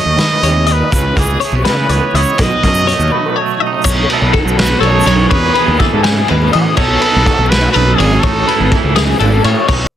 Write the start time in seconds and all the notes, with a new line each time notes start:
Already playing: D#3 F#3 A3 C#5 D#5
0.06 D#2
0.16 D#3 F#3 B4, snare, closed hi-hat
0.43 D#2 E3 C#5, closed hi-hat
0.66 D#3 D#5, closed hi-hat
0.72 B4
0.91 C#2 C#3 B4, kick, closed hi-hat
1.16 C#2 E3 G#4, kick, closed hi-hat
1.40 A3 G#4 C#5, closed hi-hat
1.52 B1 B3
1.64 C#3 E3 B4, snare, closed hi-hat
1.89 C#2 B3 C#5, closed hi-hat
2.14 C#2 E4 C#5 D#5, closed hi-hat
2.38 B1 B2 B4 D#5, kick, closed hi-hat
2.63 F#2 F#3 G#4, kick, closed hi-hat
2.87 C#5, closed hi-hat
2.91 A3
2.99 D#2
3.12 F#3 B4
3.36 C#5
3.41 A3
3.60 D#5
3.67 D#4
3.84 B1 C#5, kick, crash
3.90 B2 D#4
4.09 A4 B4, ride
4.22 B1
4.33 F#3 A4, kick, ride
4.45 B1
4.57 F#4 B4, snare, ride
4.80 B1 A4 C#5, ride
4.86 F#2 D#4
5.06 B1 C#5, ride
5.29 E2 B4 C#5, kick, ride
5.33 E3 B3 D#4 G#4
5.54 G#4 B4, ride
5.68 D#2
5.79 E3 A4, kick, ride
5.93 G#2
6.03 F#2 G#4, snare, ride
6.28 D#2 G#2 B4, ride
6.53 A2 E3 D#5, ride
6.77 B1 B2 D#4 A4 C#5, kick, crash
7.01 D#4 B4, ride
7.16 B1
7.25 F#3 A4, kick, ride
7.39 B1
7.49 F#4 B4, snare, ride
7.72 B1 F#2 A4 B4, ride
7.76 D#4
7.95 G#4 C#5
7.99 G#1, ride
8.20 A4 C#5, kick, ride
8.25 A2 D#4
8.48 E4 B4, ride
8.60 G#1
8.72 E3 A4, kick, ride
8.84 C#2
8.96 F#2 G#4, snare, ride
9.20 G#1 G#2 A4, ride
9.44 A2 C#5, ride
9.68 B1 B2 D#4 C#5, kick, crash